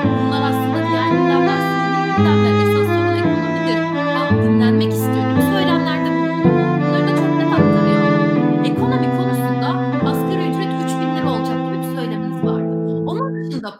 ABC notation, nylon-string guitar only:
X:1
M:12/8
L:1/8
Q:3/8=55
K:Am
V:1 name="Nylon-string guitar" clef=bass
A,,3 [E,C]3 ^G,,3 [E,D]3 | A,,3 [E,C]3 [D,F,B,]3 [D,E,^G,]3 | C,3 [E,A,]3 E,3 [E,A,]3 |]